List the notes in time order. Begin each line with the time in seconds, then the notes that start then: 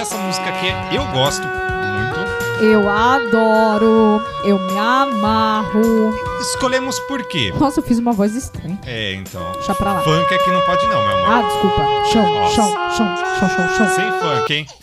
0.10 F#3
1.16 F#4
2.11 A#4
3.73 C#5
4.32 C#5
5.60 B4
9.37 C#5
11.35 G#4
12.76 F4
13.23 F#4
14.21 A4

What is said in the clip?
Essa música aqui eu gosto muito. Eu adoro. Eu me amarro. Escolhemos por quê? Nossa, eu fiz uma voz estranha. É, então. Deixa pra lá. Funk aqui não pode não, meu amor. Ah, desculpa. Chão, Ó, chão, chão, chão, chão, chão. Sem funk, hein?